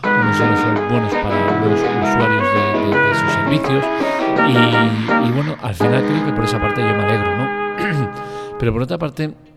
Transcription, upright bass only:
\new Staff \with { instrumentName = "Upright bass" } { \clef bass \time 4/4 \key gis \minor \tempo 4 = 166 gis,,4. g,,8 r4. r16 eis,,16 | e,,4. cis,8 r4. r16 bis,,16 | cis,4. ais,,8 r4. r16 cis,16 | dis,8 dis,8 dis,8 r8 dis,8 r4. |
gis,,1~ | gis,,1 | }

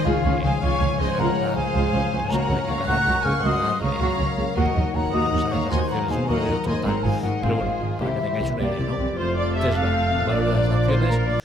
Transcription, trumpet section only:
\new Staff \with { instrumentName = "Trumpet section" } { \time 12/8 \key des \major \tempo 4. = 105 f'4 aes'8 des''4 c''8 bes'4 aes'2 | bes'4 des''8 ges''4 f''8 ees''4 des''2 | ges'4 bes'8 ees''4 des''8 c''8 bes'8 aes'8 bes'4 c''8 | bes'8 aes'8 ges'8 f'4. e'4. d''4. |
\key f \major c''8 d''8 e''8 f''4. d''4. c''8 bes'8 d''8 | }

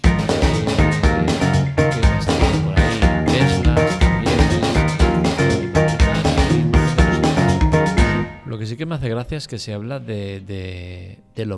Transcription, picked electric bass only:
\new Staff \with { instrumentName = "Picked electric bass" } { \clef bass \time 4/4 \key gis \dorian \tempo 4 = 121 gis,,8 dis,16 eis,,8 r16 dis,16 r16 dis,8. fis,8 r16 dis16 r16 | gis,,8 dis,16 eis,,8 r16 dis,16 r16 dis,8. fis,8 r16 dis16 r16 | gis,,8 dis,16 eis,,8 r16 dis,16 r16 dis,8. fis,8 r16 dis16 r16 | gis,,8 dis,16 eis,,8 r16 dis,16 r16 dis,8. fis,8 r16 dis16 r16 |
gis,,8 r2. r8 | }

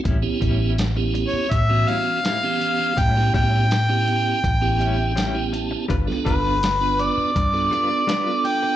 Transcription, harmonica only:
\new Staff \with { instrumentName = "Harmonica" } { \time 4/4 \key a \dorian \tempo 4 = 82 r4 \tuplet 3/2 { r4 cis''8 } e''8 f''4. | g''8 g''2. r8 | r8 b'4 d''2 g''8 | }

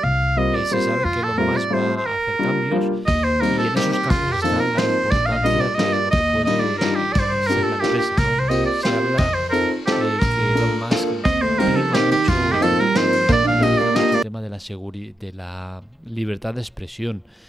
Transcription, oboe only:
\new Staff \with { instrumentName = "Oboe" } { \time 3/4 \key bes \major \tempo 4 = 178 f''4 ees''8 d''8 c''4 | f'8 a'8 bes'8 d''8 c''8. c''16 | bes'2 r4 | ees''8 c''8 bes'8 a'8 g'8 g'8 |
\tuplet 3/2 { f'4 g'8 } a'8 bes'8 c''4 | d''8 f''32 ees''32 f''16 ees''8 d''8 ees''8 d''8 | ees''4 ees''8 d''8 bes'8 g'8 | d''32 c''32 d''16 c''8 bes'8 a'8 g'8 g'32 r32 g'16 |
\tuplet 3/2 { bes'4 c''8 } ees''8 d''8 c''4 | ees''8 c''16. c''32 bes'8 r8 g'32 a'32 g'16 a'8 | bes'2 r4 | ees''8 c''8 bes'8 a'8 g'8 g'8 |
\tuplet 3/2 { f'4 g'8 } a'8 bes'8 c''4 | d''8 f''8 ees''8 d''8 ees''8 d''8 | }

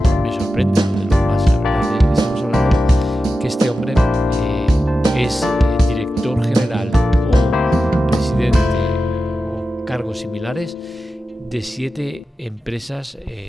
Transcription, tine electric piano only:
\new Staff \with { instrumentName = "Tine electric piano" } { \time 4/4 \key f \major \tempo 4 = 80 << { <e'' c'''>16 r2. r8. | r2 r8. <c'' a''>16 <bes' g''>16 d''8 r16 | r1 | r1 | } \\ { <bes d' f' g' des'' d''>4~ <bes d' f' g' des'' d''>16 r16 <bes d' f' g' d''>8. <bes d' f' g' d''>4~ <bes d' f' g' d''>16 <bes d' e' g' c''>8~ | <bes d' e' g' c''>4~ <bes d' e' g' c''>16 r16 <bes d' e' g' c''>8. r4 r16 <bes d' f' a' d''>8~ | <bes d' f' a' d''>4~ <bes d' f' a' d''>16 r16 <bes d' f' a' d''>8 <bes c' e' g' c''>16 <bes c' e' g' c''>4~ <bes c' e' g' c''>16 <a e' f' c''>8~ | <a e' f' c''>1 | } >> }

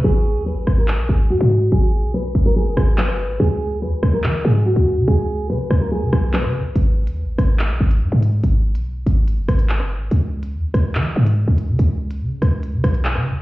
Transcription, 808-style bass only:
\new Staff \with { instrumentName = "808-style bass" } { \clef bass \time 4/4 \key gis \minor \tempo 4 = 143 gis,,8. dis,16. gis,,16. gis,,8. b,,16 gis,,8 gis,16 gis,8. | gis,,8. b,,8. gis,,8. fis,,16 gis,,8. fis,,16. gis,,16. | cis,4 e,16 cis,16 cis,8 e8 gis,8. cis,8 cis16 | cis,4 cis8 cis,8. cis16 b,,8. cis16. b,,16. |
gis,,8. dis,16. gis,,16. gis,,8. b,,16 gis,,8 gis,16 gis,8. | gis,,8. b,,8. gis,,8. fis,,16 gis,,8. fis,,16. gis,,16. | cis,4 e,16 cis,16 cis,8 e8 gis,8. cis,8 cis16 | cis,4 cis8 cis,8. cis16 b,,8. cis16. b,,16. | }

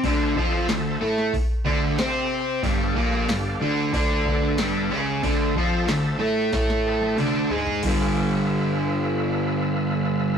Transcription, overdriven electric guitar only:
\new Staff \with { instrumentName = "Overdriven electric guitar" } { \clef bass \time 4/4 \key g \mixolydian \tempo 4 = 92 <d d'>8 <f f'>8 d8 <a a'>8 r8 <d d'>8 <c' c''>4 | <g, g>8 <bes, bes>8 g,8 <d d'>8 <d d'>4 <g, g>8 <cis cis'>8 | <d d'>8 <f f'>8 d8 <a a'>8 <a a'>4 <d d'>8 <aes aes'>8 | <g, d g>1 | }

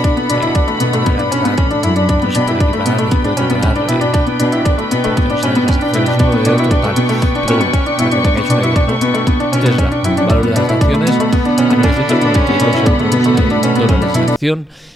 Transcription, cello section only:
\new Staff \with { instrumentName = "Cello section" } { \clef bass \time 4/4 \key g \lydian \tempo 4 = 117 r8 b,8 r8 b,8 r8 b,8 r8 fis,8 | r8 b,8 r8 b,8 r8 b,8 r8 b,8 | r8 b,8 r8 b,8 r8 b,8 r8 b,8 | r8 b,8 r8 b,8 r8 b,8 r8 b,8 |
r8 b,8 r8 b,8 r8 b,8 r8 fis,8 | r8 b,8 r8 b,8 r8 b,8 r8 b,8 | r8 b,8 r8 b,8 r8 b,8 r8 b,8 | }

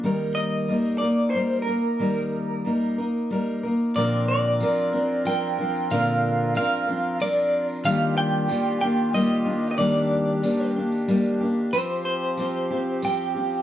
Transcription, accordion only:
\new Staff \with { instrumentName = "Accordion" } { \time 3/4 \key bes \major \tempo 4 = 92 << { r2. | r2. | <c' bes'>2.~ | <c' bes'>2. |
<ees g'>2.~ | <ees g'>2. | <f g'>2. | } \\ { r2. | r2. | f'2.~ | f'2.~ |
f'2. | d'2. | c'2. | } >> }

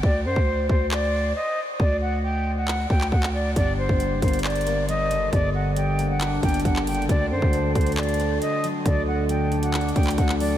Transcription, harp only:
\new Staff \with { instrumentName = "Harp" } { \time 4/4 \key g \minor \tempo 4 = 136 r1 | r1 | g,4 g8 bes4 bes8 g8 d8 | g,4 g8 bes8 d'8 bes8 g8 d8 |
d4 a8 fis'8 a'4 a8 fis8 | d4 a8 d'8 d''8 d'8 a8 fis8 | }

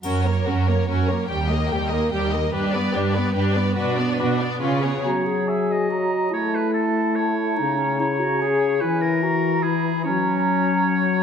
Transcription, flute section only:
\new Staff \with { instrumentName = "Flute section" } { \time 3/4 \key dis \minor \tempo 4 = 144 r2. | r2. | r2. | r2. |
\key fis \mixolydian ais''4 gis''4 ais''4 | a''4 a''2 | ais''2 gis''4 | gis''4 ais''4 b''4 |
ais''2. | }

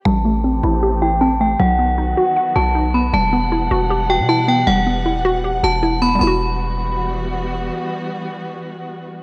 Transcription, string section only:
\new Staff \with { instrumentName = "String section" } { \time 4/4 \key e \minor \tempo 4 = 156 << { <e a g'>1 | <dis fis fis'>1 | <e g fis''>1~ | <e g fis''>1 |
<e g b fis'>1~ | <e g b fis'>1 | } \\ { c'1 | b1~ | b1~ | b1 |
r1 | r1 | } >> }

